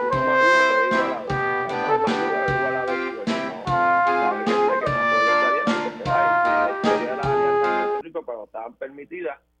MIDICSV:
0, 0, Header, 1, 4, 480
1, 0, Start_track
1, 0, Key_signature, -4, "minor"
1, 0, Tempo, 394477
1, 165, Time_signature, 3, 2, 24, 8
1, 9747, End_track
2, 0, Start_track
2, 0, Title_t, "Trumpet"
2, 0, Program_c, 0, 56
2, 0, Note_on_c, 0, 71, 84
2, 124, Note_off_c, 0, 71, 0
2, 131, Note_on_c, 0, 72, 127
2, 1313, Note_off_c, 0, 72, 0
2, 1568, Note_on_c, 0, 67, 104
2, 2025, Note_off_c, 0, 67, 0
2, 2292, Note_on_c, 0, 69, 100
2, 2402, Note_off_c, 0, 69, 0
2, 2410, Note_on_c, 0, 69, 84
2, 2525, Note_off_c, 0, 69, 0
2, 2539, Note_on_c, 0, 67, 94
2, 3942, Note_off_c, 0, 67, 0
2, 4462, Note_on_c, 0, 65, 103
2, 5246, Note_on_c, 0, 67, 84
2, 5264, Note_off_c, 0, 65, 0
2, 5441, Note_on_c, 0, 68, 90
2, 5459, Note_off_c, 0, 67, 0
2, 5707, Note_on_c, 0, 72, 86
2, 5726, Note_off_c, 0, 68, 0
2, 5850, Note_off_c, 0, 72, 0
2, 5858, Note_on_c, 0, 75, 80
2, 5911, Note_on_c, 0, 74, 118
2, 5930, Note_off_c, 0, 75, 0
2, 7147, Note_off_c, 0, 74, 0
2, 7381, Note_on_c, 0, 65, 100
2, 8065, Note_off_c, 0, 65, 0
2, 8125, Note_on_c, 0, 67, 78
2, 8317, Note_off_c, 0, 67, 0
2, 8342, Note_on_c, 0, 68, 86
2, 8455, Note_off_c, 0, 68, 0
2, 8628, Note_on_c, 0, 67, 81
2, 8833, Note_on_c, 0, 68, 99
2, 8851, Note_off_c, 0, 67, 0
2, 9703, Note_off_c, 0, 68, 0
2, 9747, End_track
3, 0, Start_track
3, 0, Title_t, "Accordion"
3, 0, Program_c, 1, 21
3, 151, Note_on_c, 1, 48, 66
3, 521, Note_off_c, 1, 48, 0
3, 629, Note_on_c, 1, 67, 67
3, 635, Note_on_c, 1, 60, 57
3, 635, Note_on_c, 1, 64, 61
3, 872, Note_off_c, 1, 67, 0
3, 875, Note_off_c, 1, 60, 0
3, 875, Note_off_c, 1, 64, 0
3, 1110, Note_on_c, 1, 60, 72
3, 1121, Note_on_c, 1, 64, 68
3, 1123, Note_on_c, 1, 67, 75
3, 1349, Note_off_c, 1, 60, 0
3, 1354, Note_off_c, 1, 64, 0
3, 1355, Note_off_c, 1, 67, 0
3, 1594, Note_on_c, 1, 47, 58
3, 1958, Note_off_c, 1, 47, 0
3, 2062, Note_on_c, 1, 59, 58
3, 2064, Note_on_c, 1, 67, 73
3, 2068, Note_on_c, 1, 62, 52
3, 2304, Note_off_c, 1, 59, 0
3, 2305, Note_off_c, 1, 67, 0
3, 2307, Note_off_c, 1, 62, 0
3, 2534, Note_on_c, 1, 59, 50
3, 2539, Note_on_c, 1, 67, 67
3, 2543, Note_on_c, 1, 62, 56
3, 2780, Note_off_c, 1, 59, 0
3, 2782, Note_off_c, 1, 67, 0
3, 2784, Note_off_c, 1, 62, 0
3, 3027, Note_on_c, 1, 48, 62
3, 3396, Note_off_c, 1, 48, 0
3, 3492, Note_on_c, 1, 60, 73
3, 3499, Note_on_c, 1, 67, 73
3, 3500, Note_on_c, 1, 65, 61
3, 3741, Note_off_c, 1, 60, 0
3, 3744, Note_off_c, 1, 67, 0
3, 3745, Note_off_c, 1, 65, 0
3, 3999, Note_on_c, 1, 60, 63
3, 3999, Note_on_c, 1, 64, 63
3, 4000, Note_on_c, 1, 67, 62
3, 4239, Note_off_c, 1, 60, 0
3, 4239, Note_off_c, 1, 64, 0
3, 4239, Note_off_c, 1, 67, 0
3, 4470, Note_on_c, 1, 41, 64
3, 4847, Note_off_c, 1, 41, 0
3, 4940, Note_on_c, 1, 60, 53
3, 4943, Note_on_c, 1, 65, 52
3, 4949, Note_on_c, 1, 68, 68
3, 5195, Note_off_c, 1, 60, 0
3, 5197, Note_off_c, 1, 65, 0
3, 5199, Note_off_c, 1, 68, 0
3, 5439, Note_on_c, 1, 60, 54
3, 5444, Note_on_c, 1, 65, 44
3, 5450, Note_on_c, 1, 68, 53
3, 5685, Note_off_c, 1, 60, 0
3, 5687, Note_off_c, 1, 65, 0
3, 5690, Note_off_c, 1, 68, 0
3, 5926, Note_on_c, 1, 46, 61
3, 6299, Note_off_c, 1, 46, 0
3, 6398, Note_on_c, 1, 58, 59
3, 6404, Note_on_c, 1, 62, 55
3, 6410, Note_on_c, 1, 65, 73
3, 6646, Note_off_c, 1, 58, 0
3, 6649, Note_off_c, 1, 62, 0
3, 6652, Note_off_c, 1, 65, 0
3, 6887, Note_on_c, 1, 58, 68
3, 6893, Note_on_c, 1, 62, 62
3, 6894, Note_on_c, 1, 65, 66
3, 7128, Note_off_c, 1, 58, 0
3, 7131, Note_off_c, 1, 62, 0
3, 7131, Note_off_c, 1, 65, 0
3, 7374, Note_on_c, 1, 51, 63
3, 7737, Note_off_c, 1, 51, 0
3, 7840, Note_on_c, 1, 58, 59
3, 7846, Note_on_c, 1, 63, 53
3, 7853, Note_on_c, 1, 67, 65
3, 8080, Note_off_c, 1, 58, 0
3, 8082, Note_off_c, 1, 63, 0
3, 8086, Note_off_c, 1, 67, 0
3, 8326, Note_on_c, 1, 58, 65
3, 8327, Note_on_c, 1, 63, 49
3, 8337, Note_on_c, 1, 67, 68
3, 8560, Note_off_c, 1, 58, 0
3, 8561, Note_off_c, 1, 63, 0
3, 8566, Note_off_c, 1, 67, 0
3, 8826, Note_on_c, 1, 41, 58
3, 9181, Note_off_c, 1, 41, 0
3, 9275, Note_on_c, 1, 56, 62
3, 9282, Note_on_c, 1, 65, 72
3, 9286, Note_on_c, 1, 60, 57
3, 9518, Note_off_c, 1, 56, 0
3, 9521, Note_off_c, 1, 65, 0
3, 9524, Note_off_c, 1, 60, 0
3, 9747, End_track
4, 0, Start_track
4, 0, Title_t, "Drums"
4, 151, Note_on_c, 9, 51, 43
4, 155, Note_on_c, 9, 36, 78
4, 272, Note_off_c, 9, 51, 0
4, 277, Note_off_c, 9, 36, 0
4, 636, Note_on_c, 9, 51, 33
4, 757, Note_off_c, 9, 51, 0
4, 1107, Note_on_c, 9, 38, 57
4, 1107, Note_on_c, 9, 51, 40
4, 1229, Note_off_c, 9, 38, 0
4, 1229, Note_off_c, 9, 51, 0
4, 1575, Note_on_c, 9, 51, 43
4, 1581, Note_on_c, 9, 36, 81
4, 1696, Note_off_c, 9, 51, 0
4, 1703, Note_off_c, 9, 36, 0
4, 2058, Note_on_c, 9, 51, 40
4, 2179, Note_off_c, 9, 51, 0
4, 2518, Note_on_c, 9, 38, 64
4, 2518, Note_on_c, 9, 51, 46
4, 2639, Note_off_c, 9, 38, 0
4, 2639, Note_off_c, 9, 51, 0
4, 3015, Note_on_c, 9, 51, 40
4, 3017, Note_on_c, 9, 36, 81
4, 3137, Note_off_c, 9, 51, 0
4, 3138, Note_off_c, 9, 36, 0
4, 3496, Note_on_c, 9, 51, 35
4, 3618, Note_off_c, 9, 51, 0
4, 3976, Note_on_c, 9, 38, 55
4, 3976, Note_on_c, 9, 51, 39
4, 4098, Note_off_c, 9, 38, 0
4, 4098, Note_off_c, 9, 51, 0
4, 4466, Note_on_c, 9, 51, 45
4, 4467, Note_on_c, 9, 36, 72
4, 4587, Note_off_c, 9, 51, 0
4, 4589, Note_off_c, 9, 36, 0
4, 4947, Note_on_c, 9, 51, 37
4, 5069, Note_off_c, 9, 51, 0
4, 5432, Note_on_c, 9, 38, 52
4, 5432, Note_on_c, 9, 51, 42
4, 5553, Note_off_c, 9, 38, 0
4, 5553, Note_off_c, 9, 51, 0
4, 5916, Note_on_c, 9, 51, 43
4, 5924, Note_on_c, 9, 36, 74
4, 6038, Note_off_c, 9, 51, 0
4, 6045, Note_off_c, 9, 36, 0
4, 6406, Note_on_c, 9, 51, 39
4, 6528, Note_off_c, 9, 51, 0
4, 6896, Note_on_c, 9, 38, 61
4, 6896, Note_on_c, 9, 51, 47
4, 7018, Note_off_c, 9, 38, 0
4, 7018, Note_off_c, 9, 51, 0
4, 7367, Note_on_c, 9, 36, 68
4, 7368, Note_on_c, 9, 51, 46
4, 7488, Note_off_c, 9, 36, 0
4, 7490, Note_off_c, 9, 51, 0
4, 7847, Note_on_c, 9, 51, 39
4, 7968, Note_off_c, 9, 51, 0
4, 8316, Note_on_c, 9, 38, 62
4, 8316, Note_on_c, 9, 51, 41
4, 8438, Note_off_c, 9, 38, 0
4, 8438, Note_off_c, 9, 51, 0
4, 8795, Note_on_c, 9, 51, 43
4, 8803, Note_on_c, 9, 36, 79
4, 8917, Note_off_c, 9, 51, 0
4, 8925, Note_off_c, 9, 36, 0
4, 9296, Note_on_c, 9, 51, 35
4, 9418, Note_off_c, 9, 51, 0
4, 9747, End_track
0, 0, End_of_file